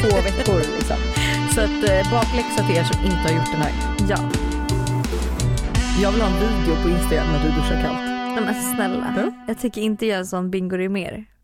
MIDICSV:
0, 0, Header, 1, 6, 480
1, 0, Start_track
1, 0, Key_signature, 1, "major"
1, 0, Tempo, 705882
1, 71, Time_signature, 4, 2, 24, 8
1, 7360, End_track
2, 0, Start_track
2, 0, Title_t, "FM electric piano"
2, 0, Program_c, 0, 5
2, 23, Note_on_c, 0, 71, 81
2, 71, Note_off_c, 0, 71, 0
2, 73, Note_on_c, 0, 69, 115
2, 792, Note_on_c, 0, 62, 95
2, 813, Note_off_c, 0, 69, 0
2, 3404, Note_off_c, 0, 62, 0
2, 3910, Note_on_c, 0, 59, 92
2, 6303, Note_off_c, 0, 59, 0
2, 7360, End_track
3, 0, Start_track
3, 0, Title_t, "Lead electric guitar"
3, 0, Program_c, 1, 29
3, 22, Note_on_c, 1, 71, 84
3, 69, Note_off_c, 1, 71, 0
3, 72, Note_on_c, 1, 69, 111
3, 790, Note_on_c, 1, 62, 90
3, 813, Note_off_c, 1, 69, 0
3, 3403, Note_off_c, 1, 62, 0
3, 3908, Note_on_c, 1, 59, 95
3, 6300, Note_off_c, 1, 59, 0
3, 7360, End_track
4, 0, Start_track
4, 0, Title_t, "Analog synth pad"
4, 0, Program_c, 2, 89
4, 70, Note_on_c, 2, 62, 93
4, 71, Note_on_c, 2, 59, 81
4, 72, Note_on_c, 2, 57, 84
4, 3883, Note_off_c, 2, 62, 0
4, 3884, Note_off_c, 2, 57, 0
4, 3884, Note_off_c, 2, 59, 0
4, 3907, Note_on_c, 2, 71, 80
4, 3908, Note_on_c, 2, 67, 78
4, 3909, Note_on_c, 2, 55, 89
4, 3910, Note_on_c, 2, 74, 97
4, 6300, Note_off_c, 2, 71, 0
4, 6301, Note_off_c, 2, 67, 0
4, 6302, Note_off_c, 2, 55, 0
4, 6302, Note_off_c, 2, 74, 0
4, 7360, End_track
5, 0, Start_track
5, 0, Title_t, "Analog synth bass"
5, 0, Program_c, 3, 38
5, 71, Note_on_c, 3, 35, 101
5, 272, Note_off_c, 3, 35, 0
5, 311, Note_on_c, 3, 47, 95
5, 411, Note_off_c, 3, 47, 0
5, 551, Note_on_c, 3, 35, 86
5, 752, Note_off_c, 3, 35, 0
5, 790, Note_on_c, 3, 47, 96
5, 991, Note_off_c, 3, 47, 0
5, 1031, Note_on_c, 3, 35, 103
5, 1131, Note_off_c, 3, 35, 0
5, 1270, Note_on_c, 3, 47, 97
5, 1371, Note_off_c, 3, 47, 0
5, 1392, Note_on_c, 3, 47, 97
5, 1492, Note_off_c, 3, 47, 0
5, 1511, Note_on_c, 3, 35, 94
5, 1611, Note_off_c, 3, 35, 0
5, 1751, Note_on_c, 3, 47, 79
5, 1952, Note_off_c, 3, 47, 0
5, 1990, Note_on_c, 3, 35, 106
5, 2191, Note_off_c, 3, 35, 0
5, 2230, Note_on_c, 3, 47, 95
5, 2331, Note_off_c, 3, 47, 0
5, 2470, Note_on_c, 3, 35, 88
5, 2671, Note_off_c, 3, 35, 0
5, 2710, Note_on_c, 3, 47, 91
5, 2912, Note_off_c, 3, 47, 0
5, 2950, Note_on_c, 3, 35, 93
5, 3151, Note_off_c, 3, 35, 0
5, 3190, Note_on_c, 3, 47, 106
5, 3291, Note_off_c, 3, 47, 0
5, 3310, Note_on_c, 3, 47, 109
5, 3411, Note_off_c, 3, 47, 0
5, 3431, Note_on_c, 3, 35, 102
5, 3632, Note_off_c, 3, 35, 0
5, 3671, Note_on_c, 3, 47, 86
5, 3771, Note_off_c, 3, 47, 0
5, 3910, Note_on_c, 3, 31, 99
5, 5323, Note_off_c, 3, 31, 0
5, 7360, End_track
6, 0, Start_track
6, 0, Title_t, "Drums"
6, 71, Note_on_c, 9, 36, 116
6, 71, Note_on_c, 9, 42, 76
6, 139, Note_off_c, 9, 36, 0
6, 139, Note_off_c, 9, 42, 0
6, 192, Note_on_c, 9, 42, 37
6, 260, Note_off_c, 9, 42, 0
6, 310, Note_on_c, 9, 42, 76
6, 378, Note_off_c, 9, 42, 0
6, 431, Note_on_c, 9, 42, 52
6, 499, Note_off_c, 9, 42, 0
6, 551, Note_on_c, 9, 38, 110
6, 551, Note_on_c, 9, 42, 79
6, 619, Note_off_c, 9, 38, 0
6, 619, Note_off_c, 9, 42, 0
6, 791, Note_on_c, 9, 36, 61
6, 791, Note_on_c, 9, 42, 83
6, 859, Note_off_c, 9, 36, 0
6, 859, Note_off_c, 9, 42, 0
6, 911, Note_on_c, 9, 42, 57
6, 979, Note_off_c, 9, 42, 0
6, 1030, Note_on_c, 9, 36, 117
6, 1030, Note_on_c, 9, 42, 76
6, 1098, Note_off_c, 9, 36, 0
6, 1098, Note_off_c, 9, 42, 0
6, 1270, Note_on_c, 9, 36, 102
6, 1271, Note_on_c, 9, 42, 77
6, 1338, Note_off_c, 9, 36, 0
6, 1339, Note_off_c, 9, 42, 0
6, 1391, Note_on_c, 9, 42, 54
6, 1459, Note_off_c, 9, 42, 0
6, 1512, Note_on_c, 9, 38, 118
6, 1512, Note_on_c, 9, 42, 75
6, 1580, Note_off_c, 9, 38, 0
6, 1580, Note_off_c, 9, 42, 0
6, 1632, Note_on_c, 9, 42, 37
6, 1700, Note_off_c, 9, 42, 0
6, 1752, Note_on_c, 9, 42, 82
6, 1820, Note_off_c, 9, 42, 0
6, 1872, Note_on_c, 9, 42, 50
6, 1940, Note_off_c, 9, 42, 0
6, 1990, Note_on_c, 9, 36, 116
6, 1991, Note_on_c, 9, 42, 81
6, 2058, Note_off_c, 9, 36, 0
6, 2059, Note_off_c, 9, 42, 0
6, 2111, Note_on_c, 9, 42, 38
6, 2179, Note_off_c, 9, 42, 0
6, 2231, Note_on_c, 9, 42, 80
6, 2299, Note_off_c, 9, 42, 0
6, 2351, Note_on_c, 9, 42, 54
6, 2419, Note_off_c, 9, 42, 0
6, 2470, Note_on_c, 9, 38, 117
6, 2470, Note_on_c, 9, 42, 79
6, 2538, Note_off_c, 9, 38, 0
6, 2538, Note_off_c, 9, 42, 0
6, 2591, Note_on_c, 9, 42, 38
6, 2659, Note_off_c, 9, 42, 0
6, 2710, Note_on_c, 9, 36, 105
6, 2711, Note_on_c, 9, 42, 81
6, 2778, Note_off_c, 9, 36, 0
6, 2779, Note_off_c, 9, 42, 0
6, 2831, Note_on_c, 9, 42, 57
6, 2899, Note_off_c, 9, 42, 0
6, 2950, Note_on_c, 9, 36, 114
6, 2951, Note_on_c, 9, 38, 62
6, 2951, Note_on_c, 9, 42, 84
6, 3018, Note_off_c, 9, 36, 0
6, 3019, Note_off_c, 9, 38, 0
6, 3019, Note_off_c, 9, 42, 0
6, 3071, Note_on_c, 9, 42, 37
6, 3139, Note_off_c, 9, 42, 0
6, 3190, Note_on_c, 9, 42, 80
6, 3191, Note_on_c, 9, 36, 60
6, 3258, Note_off_c, 9, 42, 0
6, 3259, Note_off_c, 9, 36, 0
6, 3311, Note_on_c, 9, 42, 56
6, 3379, Note_off_c, 9, 42, 0
6, 3430, Note_on_c, 9, 38, 120
6, 3430, Note_on_c, 9, 42, 79
6, 3498, Note_off_c, 9, 38, 0
6, 3498, Note_off_c, 9, 42, 0
6, 3551, Note_on_c, 9, 42, 39
6, 3619, Note_off_c, 9, 42, 0
6, 3671, Note_on_c, 9, 42, 87
6, 3739, Note_off_c, 9, 42, 0
6, 3791, Note_on_c, 9, 42, 57
6, 3859, Note_off_c, 9, 42, 0
6, 3910, Note_on_c, 9, 36, 123
6, 3911, Note_on_c, 9, 49, 88
6, 3978, Note_off_c, 9, 36, 0
6, 3979, Note_off_c, 9, 49, 0
6, 7360, End_track
0, 0, End_of_file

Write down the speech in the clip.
två veckor liksom. Så att eh, bakläxa till er som inte har gjort den här. Ja, Jag vill ha en video på Instagram när du duschar kallt. Nej, men snälla. Ja. Jag tycker inte göra en sån bingo mer.